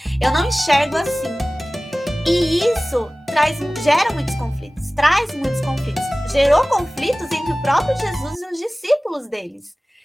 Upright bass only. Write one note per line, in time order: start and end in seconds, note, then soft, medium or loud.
0.05 0.49 C2 medium
0.72 1.16 G1 medium
1.40 1.84 D2 loud
2.08 2.51 A1 medium
2.76 3.19 D2 medium
3.43 3.87 A1 medium
4.10 4.54 C2 medium
4.77 5.21 G1 medium
5.44 5.88 C2 medium
6.12 6.55 G1 medium
6.79 7.23 D2 medium
7.46 7.75 B1 medium
7.80 8.09 A1 loud
8.14 8.36 G1 loud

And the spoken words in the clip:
eu não enxergo assim. E isso traz, gera muitos conflitos, traz muitos conflitos. Gerou conflitos entre o próprio Jesus e os discípulos deles,